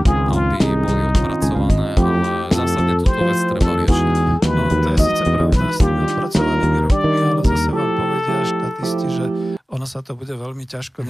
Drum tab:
HH |xxxxxxx|xxxxxxx|xxxxxxx|xxxxxxx|
SD |--ooo--|--o---o|--o---o|-oo----|
BD |o---o-o|o---o-o|o---o-o|o---o-o|

HH |-------|
SD |-------|
BD |-------|